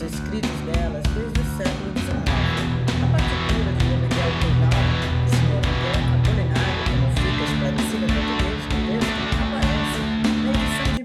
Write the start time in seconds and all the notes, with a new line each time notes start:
0.13 D2, closed hi-hat
0.43 D2, snare, closed hi-hat
0.74 kick, closed hi-hat
1.05 D2, kick, closed hi-hat
1.35 D2, kick, closed hi-hat
1.65 D2, snare, closed hi-hat
1.96 F#2, snare
2.11 floor tom
2.25 E1 E2 B2 E3 B3 G4 B4, kick, closed hi-hat
2.57 E1 E2 B2, closed hi-hat
2.88 E1 E2 B2, snare, closed hi-hat
3.18 E1 E2 B2 E3, kick, closed hi-hat
3.49 E1 E2 B2, kick, closed hi-hat
3.80 E2 B2, kick, closed hi-hat
4.10 E1 E2 B2 E3, snare, closed hi-hat
4.41 E1 E2 B2, kick, closed hi-hat
4.71 E1 E2 B2 E3, kick, closed hi-hat
5.02 E1 E2 B2, closed hi-hat
5.32 E1 E2 B2, snare, closed hi-hat
5.63 E2 B2 E3, kick, closed hi-hat
5.94 E1 E2 B2, kick, closed hi-hat
6.24 E1 E2 B2, kick, closed hi-hat
6.56 E1 E2 B2 E3, snare, closed hi-hat
6.86 C#2 E2 B2, kick, closed hi-hat
7.13 D2 D3 A3 F#4 A4, kick, closed hi-hat
7.17 A3 D4
7.47 D2 D3 A3, closed hi-hat
7.77 D2 D3 A3, snare, closed hi-hat
8.08 D2 D3 A3 D4, kick, closed hi-hat
8.39 D2 D3 A3, kick, closed hi-hat
8.71 D3 A3, kick, closed hi-hat
9.01 D2 D3 A3 D4, snare, closed hi-hat
9.32 D2 D3 A3, kick, closed hi-hat
9.62 D2 D3 A3 D4, kick, closed hi-hat
9.93 D2 D3 A3, closed hi-hat
10.23 D2 D3 A3, snare, closed hi-hat
10.54 D3 A3 D4, kick, closed hi-hat
10.85 D2 D3 A3, kick, closed hi-hat